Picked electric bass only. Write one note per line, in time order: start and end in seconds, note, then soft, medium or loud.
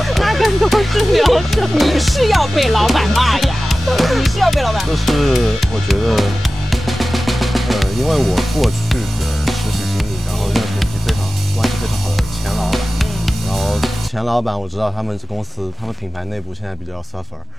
0.17 0.37 D2 medium
0.45 0.65 A1 medium
0.72 1.11 A1 loud
1.26 1.46 D2 loud
1.54 1.73 A2 medium
1.81 2.01 D2 medium
2.08 2.28 D2 medium
2.35 2.55 G2 loud
2.63 2.83 D2 medium
2.90 3.30 D2 medium
3.44 3.64 A1 medium
3.72 3.92 E2 medium
3.99 4.19 A1 medium
4.26 4.46 A1 loud
4.54 4.73 D2 medium
4.83 5.02 A1 medium
5.08 5.48 A1 loud
5.63 5.83 G1 medium
5.91 6.10 D2 medium
6.19 6.38 G1 medium
6.45 6.65 G1 medium
6.72 6.92 E1 medium
7.00 7.20 E1 loud
7.27 7.67 B1 medium
7.82 8.08 A1 medium
8.09 8.35 A1 medium
8.36 8.63 A1 medium
8.64 8.90 A1 medium
8.92 9.17 A1 loud
9.18 9.45 D2 loud
9.46 9.72 A1 medium
9.73 10.00 G2 medium
10.00 10.53 A1 medium
10.56 10.82 G2 medium
10.82 11.09 A1 medium
11.09 11.63 G1 medium
11.65 11.91 A1 medium
11.92 12.18 G1 medium
12.19 12.45 A1 loud
12.47 12.73 A1 medium
12.74 13.01 A1 medium
13.01 13.27 A1 loud
13.28 13.55 A1 loud
13.56 13.82 D2 medium
13.83 14.08 A1 loud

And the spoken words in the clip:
那跟同事聊什么？你是要被老板骂呀？你是要被老板就是我觉得，呃，因为我过去的实习经历，然后认识一批非常关系非常好的前老板，嗯，然后前老板我知道他们公司他们品牌内部现在比较 suffer，